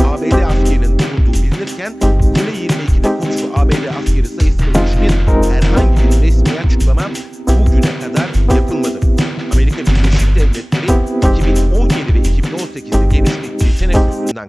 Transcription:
0.00 B3 C4 E4 G4
0.17 shaker
0.31 F1 G#3 C4 D#4 G4, kick, closed hi-hat, shaker
0.49 snare, shaker
0.65 closed hi-hat, shaker
0.84 shaker
0.99 snare, closed hi-hat, shaker
1.17 kick
1.33 F1, closed hi-hat, shaker
1.52 snare, shaker
1.67 closed hi-hat, shaker
1.85 shaker
2.01 G1 G#3 C4 D#4 G4, closed hi-hat, shaker
2.20 kick, shaker
2.35 snare, closed hi-hat, shaker
2.54 shaker
2.69 snare, closed hi-hat, shaker
2.88 D#1, kick, shaker
3.04 G#3 C4 D#4 G4, closed hi-hat, shaker
3.21 snare, shaker
3.37 closed hi-hat, shaker
3.56 kick, shaker
3.71 snare, closed hi-hat, shaker
3.90 snare
4.06 F1, closed hi-hat, shaker
4.25 shaker
4.40 D#1, kick, closed hi-hat, shaker
4.59 snare, shaker
4.74 F1 G#3 C4 D#4 F4, snare, closed hi-hat, shaker
4.93 snare, shaker
5.09 snare, closed hi-hat, shaker
5.27 G#3 C4 D#4 A#4, kick, shaker
5.43 closed hi-hat, shaker
5.61 snare, closed hi-hat, shaker
5.76 A1 B3 C4 E4 G4, kick, closed hi-hat, shaker
5.96 snare, shaker
6.11 closed hi-hat, shaker
6.30 shaker
6.45 snare, closed hi-hat, shaker
6.64 kick
6.80 A1, closed hi-hat, shaker
6.98 snare, shaker
7.15 closed hi-hat, shaker
7.33 shaker
7.47 B1 B3 C4 E4 G4, closed hi-hat, shaker
7.66 kick, shaker
7.82 snare, closed hi-hat, shaker
8.01 shaker
8.16 snare, closed hi-hat, shaker
8.34 G1, closed hi-hat, shaker
8.48 B3 C4 E4 G4, kick, closed hi-hat, shaker
8.68 shaker
8.84 closed hi-hat, shaker
9.02 kick, shaker
9.18 snare, closed hi-hat, shaker
9.37 snare
9.52 A1, closed hi-hat, shaker
9.69 snare, shaker
9.85 G1, snare, closed hi-hat, shaker
9.95 snare, closed hi-hat
10.04 snare, closed hi-hat, shaker
10.12 snare, closed hi-hat
10.19 G1, closed hi-hat, shaker
10.38 snare, shaker
10.53 closed hi-hat, shaker
10.72 snare, shaker
10.88 B3 C4 E4 G4, kick, closed hi-hat, shaker
11.07 shaker
11.22 F1 G#3 C4 D#4 G4, kick, closed hi-hat, shaker
11.40 snare, shaker
11.56 closed hi-hat, shaker
11.74 shaker
11.90 snare, closed hi-hat, shaker
12.08 kick
12.24 F1, closed hi-hat, shaker
12.43 snare, shaker
12.58 closed hi-hat, shaker
12.77 shaker
12.92 G1 G#3 C4 D#4 G4, closed hi-hat, shaker
13.10 kick, shaker
13.26 snare, closed hi-hat, shaker
13.43 shaker
13.59 kick, open hi-hat, shaker
13.76 D#1, closed hi-hat, shaker
13.93 G#3 C4 D#4 G4, kick, closed hi-hat, shaker
14.12 shaker
14.27 shaker

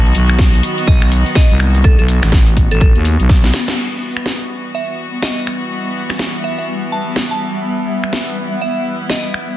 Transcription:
Already playing: B1 D#3 F#3 B3 F#4 D#5 F#5
0.06 shaker
0.15 B1, open hi-hat, shaker
0.30 finger snap, shaker
0.39 kick, snare, closed hi-hat, shaker
0.54 closed hi-hat, shaker
0.63 open hi-hat, shaker
0.78 open hi-hat, shaker
0.88 B1 D#5, kick, closed hi-hat, shaker
1.02 finger snap, shaker
1.12 open hi-hat, shaker
1.26 closed hi-hat, shaker
1.35 D#5, kick, snare, closed hi-hat, shaker
1.50 C2, shaker
1.60 finger snap, open hi-hat, shaker
1.75 closed hi-hat, shaker
1.84 A4, kick, closed hi-hat, shaker
1.99 B1 A4, closed hi-hat, shaker
2.08 open hi-hat, shaker
2.23 A1, finger snap, snare, closed hi-hat, shaker
2.32 kick, snare, closed hi-hat, shaker
2.47 closed hi-hat, shaker
2.57 kick, open hi-hat, shaker
2.71 A1 A4, open hi-hat, shaker
2.81 A4, kick, closed hi-hat, shaker
2.96 D#2, closed hi-hat, shaker
3.05 open hi-hat, shaker
3.20 B1, closed hi-hat, shaker
3.29 kick, snare, closed hi-hat, shaker
3.44 snare, shaker
3.54 snare, open hi-hat, shaker
3.68 snare, closed hi-hat, shaker
3.78 E3 G3 B3 F#4, crash
4.06 G3
4.17 finger snap
4.22 E5
4.26 snare
4.40 F#5
4.75 E5
5.22 D#5, snare
5.47 finger snap
6.10 finger snap, snare
6.19 snare
6.44 E5
6.58 E5
6.92 A5
7.16 snare
7.31 A5
7.65 E4
8.04 finger snap
8.13 snare
8.62 E5
9.10 D#5, snare
9.34 finger snap

